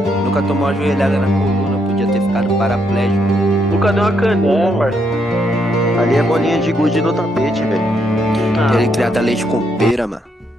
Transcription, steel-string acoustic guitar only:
0.04 1.26 G2 medium
0.04 0.44 G3 soft
0.04 0.25 A#3 soft
0.04 1.05 D4 soft
0.04 0.85 A#4 medium
0.25 0.65 A#3 soft
0.45 1.65 G3 medium
0.66 1.46 A#3 soft
0.85 1.26 A#4 soft
1.06 2.28 D4 soft
1.26 2.47 G2 medium
1.26 2.08 G4 soft
1.47 1.88 A#3 soft
1.66 2.44 G3 soft
1.89 2.69 A#3 soft
2.08 2.44 C5 soft
2.29 2.49 D4 soft
2.49 3.69 G2 medium
2.49 3.28 G4 medium
2.69 3.09 A#3 soft
2.89 4.09 G3 medium
3.10 3.91 A#3 soft
3.29 3.70 G4 medium
3.50 4.87 F4 soft
3.71 4.50 G2 medium
3.71 4.92 G4 soft
3.92 4.30 A#3 soft
4.10 4.87 G3 medium
4.32 5.12 A#3 soft
4.51 4.71 G2 medium
4.71 4.91 A2 soft
4.91 6.11 A#2 medium
4.91 5.72 A#4 medium
5.12 5.52 D4 soft
5.31 6.53 F3 medium
5.53 6.34 D4 soft
5.73 6.13 A#4 medium
5.94 7.13 F4 soft
6.13 7.30 A#2 medium
6.13 6.94 G4 medium
6.34 6.74 D4 soft
6.54 7.35 F3 medium
6.75 7.55 D4 soft
6.95 7.30 A4 soft
7.15 7.30 F4 soft
7.35 8.55 A2 medium
7.35 8.17 A4 medium
7.56 7.96 D4 soft
7.75 8.96 F#3 medium
7.97 8.76 D4 soft
8.18 8.56 A4 medium
8.38 9.59 F#4 soft
8.56 9.74 A2 medium
8.56 9.38 A4 soft
8.78 9.17 D4 soft
8.97 9.75 F#3 soft
9.19 9.75 D4 soft
9.40 9.75 A4 soft
9.61 9.75 F#4 soft
9.79 9.91 A#2 medium
9.79 9.91 G4 medium

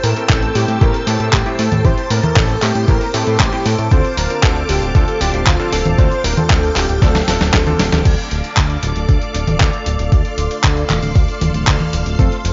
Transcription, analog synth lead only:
0.04 0.29 A#4 loud
0.30 0.57 A4 medium
0.56 0.83 G4 medium
0.82 1.07 A#4 loud
1.07 1.35 A4 medium
1.33 1.61 G4 medium
1.59 1.87 A4 loud
1.85 2.12 C5 loud
2.11 2.38 A#4 loud
2.37 2.64 A4 loud
2.63 2.88 G4 medium
2.88 3.16 A#4 loud
3.14 3.39 A4 medium
3.40 3.67 G4 medium
3.66 3.93 A4 loud
3.91 4.19 C5 loud
4.17 4.44 A#4 medium
4.43 4.71 A4 medium
4.69 4.96 G4 medium
4.95 5.22 A4 loud
5.21 5.48 G4 medium
5.47 5.74 F4 medium
5.72 5.97 A4 medium
5.98 6.26 C5 loud
6.24 6.39 A#4 medium
6.37 6.77 A4 medium
6.76 7.03 G4 medium
7.02 7.79 A4 loud

